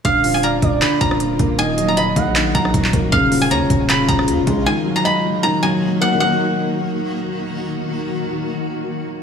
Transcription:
<<
  \new Staff \with { instrumentName = "Guzheng" } { \time 4/4 \key ees \minor \tempo 4 = 156 f''8. aes''16 bes''4 ces'''8 bes''4. | aes''8. bes''16 ces'''4 r8 bes''4. | f''8. aes''16 bes''4 ces'''8 bes''4. | aes''8. bes''16 ces'''4 bes''8 aes''4 ges''8 |
ges''2. r4 | r1 | }
  \new Staff \with { instrumentName = "Soft synth lead" } { \time 4/4 \key ees \minor f''4. d''4. r4 | ees''4. ges''4. r4 | r1 | r1 |
r1 | r1 | }
  \new Staff \with { instrumentName = "Ambient pad" } { \time 4/4 \key ees \minor << { <d f'>1 | <ees ges'>1 | <des f'>1 | <ees ges'>1 |
<ees bes ges'>1~ | <ees bes ges'>1 | } \\ { bes1~ | bes1 | aes1 | bes1 |
r1 | r1 | } >> }
  \new Staff \with { instrumentName = "Grand piano" } { \clef bass \time 4/4 \key ees \minor d8 f8 d''4 d8 f4 bes8 | ees8 ges8 ees''4 ees8 ges4 bes8 | des8 f8 des''4 des8 f4 aes8 | ees8 ges8 ees''4 ees8 ges4 bes8 |
<ees ges bes ees'>1~ | <ees ges bes ees'>1 | }
  \new Staff \with { instrumentName = "808-style bass" } { \clef bass \time 4/4 \key ees \minor ees,,4. ees,,8 r8 ees,,4 ees,,8~ | ees,,4. bes,,4 bes,,8 ees,,8 ees,,8 | ees,,4 ees,16 ees,,16 ees,,4 ees,,8 ees,16 ees,,16 bes,,8 | r1 |
r1 | r1 | }
  \new DrumStaff \with { instrumentName = "Drums" } \drummode { \time 4/4 <hh bd>8 hho8 hh8 <hh bd>8 <hc hh ss>8 <hh bd>16 ss16 hh8 <hh bd>8 | hh8 hh8 hh8 <hh bd>8 <hc hh ss>8 <hh bd>16 ss16 <hh bd>16 hc16 <hh bd>8 | <hh bd>8 hho8 hh8 <hh bd>8 <hc hh ss>8 <hh bd>16 ss16 hh8 <hh bd>8 | r4 r4 r4 r4 |
r4 r4 r4 r4 | r4 r4 r4 r4 | }
>>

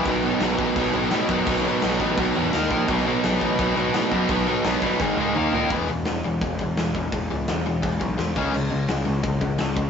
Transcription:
<<
  \new Staff \with { instrumentName = "Overdriven electric guitar" } { \clef bass \time 4/4 \key e \major \tempo 4 = 170 <b, dis fis b dis'>8 <b, dis fis b dis'>8 <b, dis fis b dis'>8 <b, dis fis b dis'>8 <b, dis fis b dis'>8 <b, dis fis b dis'>8 <b, dis fis b dis'>8 <b, dis fis b dis'>8 | <b, dis fis b dis'>8 <b, dis fis b dis'>8 <b, dis fis b dis'>8 <b, dis fis b dis'>8 <b, dis fis b dis'>8 <b, dis fis b dis'>8 <dis ais dis' ais'>8 <dis ais dis' ais'>8 | <b, fis b dis'>8 <b, fis b dis'>8 <b, fis b dis'>8 <b, fis b dis'>8 <b, fis b dis'>8 <b, fis b dis'>8 <b, fis b dis'>8 <b, fis b dis'>8 | <b, fis b dis'>8 <b, fis b dis'>8 <b, fis b dis'>8 <b, fis b dis'>8 <gis, dis gis dis'>8 <gis, dis gis dis'>8 <dis ais dis' ais'>8 <dis ais dis' ais'>8 |
<e gis b>8 <e gis>8 <e gis>8 <e gis>8 <e gis>8 <e gis>8 <e gis>8 <e gis>8 | <e gis>8 <e gis>8 <e gis>8 <e gis>8 <e gis>8 <e gis>8 <e gis>8 <cis gis cis'>8 | <cis gis>8 <cis gis>8 <cis gis>8 <cis gis>8 <cis gis>8 <cis gis>8 <cis gis>8 <cis gis>8 | }
  \new Staff \with { instrumentName = "Overdriven electric guitar" } { \clef bass \time 4/4 \key e \major <b, fis b>8 <b, fis b>8 <b, fis b>8 <b, fis b>8 <b, fis b>8 <b, fis b>8 <b, fis b>8 <b, fis b>8 | <b, fis b>8 <b, fis b>8 <b, fis b>8 <b, fis b>8 <b, fis b>8 <b, fis b>8 <dis ais dis'>8 <dis ais dis'>8 | <b, fis b>8 <b, fis b>8 <b, fis b>8 <b, fis b>8 <b, fis b>8 <b, fis b>8 <b, fis b>8 <b, fis b>8 | <b, fis b>8 <b, fis b>8 <b, fis b>8 <b, fis b>8 <gis, dis gis>8 <gis, dis gis>8 <dis ais dis'>8 <dis ais dis'>8 |
r1 | r1 | r1 | }
  \new Staff \with { instrumentName = "Picked electric bass" } { \clef bass \time 4/4 \key e \major b,,4 b,,8 a,,8 b,,8 b,,8 a,8 fis,8 | b,,4 b,,8 a,,8 b,,8 e,8 dis,8 ais,,8 | b,,4 b,,8 a,,8 b,,8 b,,8 a,8 fis,8 | b,,4 b,,8 g,,8 gis,,8 cis,8 dis,8 ais,8 |
e,,8 e,,8 e,,8 e,,8 e,,8 e,,8 e,,8 e,,8 | e,,8 cis,8 e,,8 e,,8 e,,8 b,,8 e,,8 cis,8 | cis,8 cis,8 cis,8 cis,8 cis,8 cis,8 cis,8 cis,8 | }
  \new DrumStaff \with { instrumentName = "Drums" } \drummode { \time 4/4 <cymc bd>8 cymc8 <cymc sn>8 <cymc bd>8 <cymc bd>8 cymc8 <cymc sn>8 <cymc bd>8 | <cymc bd>8 cymc8 <cymc sn>8 <cymc bd>8 <cymc bd>8 cymc8 <cymc sn>8 <cymc bd>8 | <cymc bd>8 cymc8 <cymc sn>8 <cymc bd>8 <cymc bd>8 cymc8 <cymc sn>8 <cymc bd>8 | <cymc bd>8 cymc8 <cymc sn>8 <cymc bd>8 <bd sn>4 toml8 tomfh8 |
<hho bd>8 hho8 <hho sn>8 hho8 <hho bd>8 <hho bd>8 <hho sn>8 <hho bd>8 | <hho bd>8 hho8 <hho sn>8 hho8 <hho bd>8 <hho bd>8 <hho sn>8 <hho bd>8 | cymc8 hho8 <hho sn>8 hho8 <hho bd>8 <hho bd>8 <hho sn>8 <hho bd>8 | }
>>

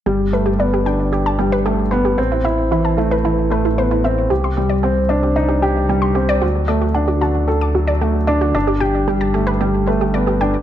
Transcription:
<<
  \new Staff \with { instrumentName = "Synth arpeggio sound" } { \time 4/4 \key g \major \tempo 4 = 113 g'16 r16 b'16 g'16 d''16 g'16 g''16 r16 g'16 a''16 g'16 b'16 g'16 r16 b'16 g'16 | c''16 e'16 e''16 r16 e'16 a''16 e'16 b'16 e'16 r16 b'16 e'16 c''16 e'16 e''16 r16 | g'16 c'''16 g'16 d''16 g'16 r16 d''16 g'16 ees''16 g'16 g''16 r16 g'16 c'''16 g'16 d''16 | fis'16 r16 d''16 fis'16 fis''16 fis'16 a''16 r16 fis'16 d'''16 fis'16 d''16 fis'16 r16 d''16 fis'16 |
d''16 g'16 g''16 r16 g'16 a''16 g'16 b'16 g'16 r16 b'16 g'16 d''16 g'16 g''16 r16 | }
  \new Staff \with { instrumentName = "Upright piano" } { \time 4/4 \key g \major g8 a8 b8 d'8 g'8 g8 a8 b8 | c'8 e'8 e8 a8 e8 a8 b8 c'8 | g'8 g8 c'8 d'8 ees'8 g'8 g8 c'8 | fis8 a8 d'8 fis'8 a'8 fis8 a8 d'8 |
d'8 g'8 g8 a8 g8 a8 b8 d'8 | }
  \new Staff \with { instrumentName = "Detuned saw bass" } { \clef bass \time 4/4 \key g \major g,,1 | a,,1 | c,1 | d,1 |
g,,1 | }
>>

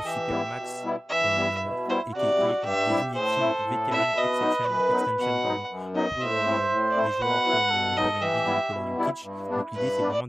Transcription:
<<
  \new Staff \with { instrumentName = "Fiddle" } { \time 2/4 \key e \minor \tempo 4 = 118 e''4. r8 | e''4 r8 c''8 | d''4 e''8. r16 | c''4 r8 e''8 |
dis''4 b'8. r16 | fis''4 r8 dis''8 | e''4 r16. d''32 c''8 | fis''4. dis''8 |
e''4 r4 | \key g \major r4 b'8. d''16 | }
  \new Staff \with { instrumentName = "Muted trumpet" } { \time 2/4 \key e \minor g'4. r8 | e'2 | fis'4 g'4 | a'2 |
b'2~ | b'4. r8 | c''2 | b'4 a'4 |
g'4 e'4 | \key g \major e'2 | }
  \new Staff \with { instrumentName = "Accordion" } { \time 2/4 \key e \minor << { r8 <g b e'>8 r8 <g b e'>8 | r8 <g b e'>8 r8 <g b e'>8 | r8 <g c' e'>8 r8 <g c' e'>8 | r8 <a c' e'>8 r8 <a c' e'>8 |
r8 <fis b dis'>8 r8 <fis b dis'>8 | r8 <fis b dis'>8 r8 <fis b dis'>8 | r8 <a c' e'>8 r8 <a c' e'>8 | r8 <fis b e'>8 r8 <fis b dis'>8 |
r8 <g b e'>8 r8 <g b e'>8 | \key g \major r8 <g b d'>8 r8 <g b d'>8 | } \\ { e4 b,4 | e4 b,4 | c4 g,4 | a,4 a,4 |
b,4 fis,4 | b,4 fis,4 | a,4 a,4 | b,4 b,4 |
e4 b,4 | g,4 g,4 | } >> }
>>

